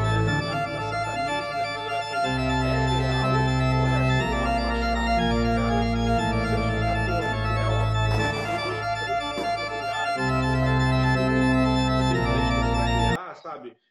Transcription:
0.00 0.26 A1 medium
0.00 0.26 A2 medium
0.00 0.10 E3 medium
0.00 0.15 A5 medium
0.16 0.27 A4 medium
0.28 0.39 D2 loud
0.28 0.39 D3 medium
0.28 0.39 A5 loud
0.41 0.52 D5 medium
0.52 0.64 F5 medium
0.66 0.77 D5 medium
0.79 0.90 A4 medium
0.92 1.03 F5 medium
1.04 1.15 A5 medium
1.16 1.27 F5 medium
1.27 1.39 D4 medium
1.27 1.39 A5 medium
1.40 1.51 D5 medium
1.51 1.63 F5 medium
1.64 1.75 D5 medium
1.76 1.88 A4 medium
1.89 2.00 F5 medium
2.01 2.12 A5 medium
2.13 2.24 F5 medium
2.24 3.21 C2 loud
2.24 3.21 C3 loud
2.24 2.36 A5 loud
2.38 2.49 E5 medium
2.49 2.61 A5 medium
2.62 2.73 E5 medium
2.73 2.85 A4 medium
2.87 2.98 A5 loud
3.00 3.11 E5 loud
3.11 3.22 A5 loud
3.23 4.19 C2 medium
3.23 4.19 C3 medium
3.23 3.35 E5 loud
3.34 3.46 A4 medium
3.47 3.59 A5 medium
3.60 3.71 E5 medium
3.71 3.83 A4 medium
3.85 3.96 A5 medium
3.97 4.08 E5 medium
4.09 4.20 A5 medium
4.20 5.16 A#1 loud
4.20 5.16 A#2 loud
4.20 4.32 A#5 loud
4.32 4.44 D5 medium
4.45 4.57 F5 medium
4.57 4.69 D5 medium
4.70 4.82 A#4 medium
4.82 4.93 F5 medium
4.95 5.06 A#5 medium
5.07 5.18 F5 medium
5.18 6.16 A#1 loud
5.18 6.16 A#2 loud
5.18 5.30 G#5 loud
5.31 5.43 D5 medium
5.45 5.56 F5 medium
5.57 5.68 D5 medium
5.70 5.81 G#4 medium
5.82 5.93 F5 medium
5.95 6.06 G#5 medium
6.06 6.17 F5 medium
6.18 7.16 A1 medium
6.18 7.16 A2 medium
6.18 6.30 A5 loud
6.32 6.43 D5 medium
6.44 6.55 F5 medium
6.56 6.68 D5 medium
6.69 6.81 A4 medium
6.81 6.93 F5 medium
6.95 7.06 A5 medium
7.08 7.18 F5 medium
7.21 8.17 A1 medium
7.21 8.17 A2 medium
7.21 7.32 A5 medium
7.33 7.44 C#5 medium
7.44 7.55 E5 medium
7.56 7.68 C#5 medium
7.69 7.80 A4 medium
7.80 7.92 E5 medium
7.94 8.05 A5 medium
8.06 8.17 E5 medium
8.19 8.29 D2 medium
8.19 8.30 D3 medium
8.19 8.30 A5 loud
8.33 8.43 D5 medium
8.45 8.56 F5 medium
8.58 8.68 D5 medium
8.69 8.80 A4 medium
8.82 8.93 F5 medium
8.95 9.06 A5 medium
9.07 9.18 F5 medium
9.20 9.30 D4 medium
9.20 9.30 A5 medium
9.32 9.42 D5 medium
9.43 9.54 F5 medium
9.57 9.67 D5 medium
9.69 9.79 A4 medium
9.81 9.92 F5 medium
9.93 10.03 A5 medium
10.05 10.15 F5 medium
10.17 11.14 C2 loud
10.17 11.14 C3 medium
10.17 10.28 A5 loud
10.29 10.40 E5 medium
10.42 10.53 A5 medium
10.54 10.65 E5 medium
10.66 10.77 A4 medium
10.79 10.90 A5 loud
10.92 11.02 E5 loud
11.03 11.14 A5 medium
11.16 12.10 C2 medium
11.16 12.10 C3 medium
11.16 11.27 E5 loud
11.28 11.39 A4 medium
11.41 11.51 A5 medium
11.52 11.63 E5 loud
11.65 11.75 A4 medium
11.76 11.87 A5 loud
11.88 11.99 E5 medium
12.01 12.11 A5 medium
12.14 13.09 A#1 loud
12.14 13.08 A#2 loud
12.14 12.25 A#5 loud
12.25 12.36 D5 medium
12.37 12.48 A5 medium
12.50 12.61 D5 medium
12.62 12.73 A#4 loud
12.74 12.85 A5 medium
12.87 12.97 A#5 loud
12.99 13.09 A5 loud
13.11 13.15 A#1 loud
13.11 13.15 A#2 loud
13.11 13.15 A#5 loud

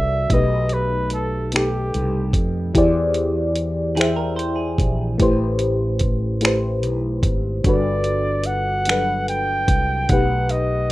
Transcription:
0.00 0.26 C2 medium
0.00 0.32 G3 medium
0.00 0.32 D4 soft
0.00 0.10 F#4 medium
0.00 0.11 A4 medium
0.00 0.11 D5 medium
0.00 0.34 E5 medium
0.30 1.90 B1 medium
0.30 1.32 B2 medium
0.30 1.32 A3 medium
0.30 1.33 D#4 medium
0.30 1.34 G4 medium
0.30 0.75 D#5 medium
0.30 kick medium
0.30 closed hi-hat medium
0.34 1.34 B4 medium
0.69 1.13 B4 medium
0.69 closed hi-hat soft
1.10 1.51 A4 medium
1.10 closed hi-hat medium
1.52 2.54 B2 medium
1.52 2.55 A3 medium
1.52 2.55 D#4 medium
1.52 2.42 G4 medium
1.52 2.56 G4 soft
1.52 finger snap medium
1.52 closed hi-hat medium
1.57 2.57 A4 medium
1.94 2.31 C2 medium
1.94 closed hi-hat soft
2.33 2.71 F2 medium
2.33 kick medium
2.33 closed hi-hat medium
2.74 4.76 E2 medium
2.74 3.76 E3 medium
2.74 3.77 E4 medium
2.74 3.77 G4 medium
2.74 3.78 G#4 medium
2.74 3.78 C5 medium
2.74 kick medium
2.74 closed hi-hat medium
2.78 3.79 D5 medium
3.14 closed hi-hat soft
3.56 closed hi-hat medium
3.96 4.99 E3 medium
3.96 4.99 E4 medium
3.96 4.16 G#4 medium
3.96 5.00 G#4 medium
3.96 5.01 C5 medium
3.96 5.00 G5 medium
3.96 closed hi-hat medium
4.01 5.01 E5 medium
4.01 finger snap medium
4.16 4.36 A#4 medium
4.36 4.57 C5 medium
4.36 closed hi-hat soft
4.56 5.15 G#4 medium
4.78 5.16 A#1 medium
4.78 kick medium
4.78 closed hi-hat soft
5.18 6.83 A1 medium
5.18 6.21 A3 medium
5.18 6.22 E4 medium
5.18 6.22 G4 medium
5.18 6.23 B4 medium
5.18 kick medium
5.18 closed hi-hat medium
5.23 6.23 C5 medium
5.59 closed hi-hat soft
5.99 kick medium
5.99 closed hi-hat medium
6.41 7.44 A3 medium
6.41 7.44 E4 medium
6.41 7.45 G4 medium
6.41 7.45 B4 medium
6.41 finger snap medium
6.41 closed hi-hat medium
6.45 7.46 C5 medium
6.83 7.20 B1 medium
6.83 closed hi-hat soft
7.23 7.61 G#1 medium
7.23 kick medium
7.23 closed hi-hat soft
7.64 9.65 G1 medium
7.64 8.66 G3 medium
7.64 8.67 D4 medium
7.64 8.68 F#4 medium
7.64 8.68 A4 medium
7.64 8.48 D5 medium
7.64 kick medium
7.64 closed hi-hat medium
7.69 8.69 B4 medium
8.04 closed hi-hat soft
8.44 9.28 F#5 loud
8.44 closed hi-hat medium
8.85 9.89 G3 medium
8.85 9.90 D4 soft
8.85 finger snap medium
8.85 closed hi-hat medium
8.90 9.90 F#3 soft
8.90 9.91 A4 soft
8.90 9.91 B4 medium
9.28 10.11 G5 medium
9.28 closed hi-hat soft
9.68 10.06 C2 medium
9.68 kick medium
9.68 closed hi-hat medium
10.09 10.91 B1 medium
10.09 10.91 B2 medium
10.09 10.91 A3 medium
10.09 10.91 D#4 medium
10.09 10.91 G4 medium
10.09 10.91 B4 medium
10.09 10.52 F#5 medium
10.09 kick loud
10.09 closed hi-hat medium
10.49 10.91 D#5 medium
10.49 closed hi-hat soft

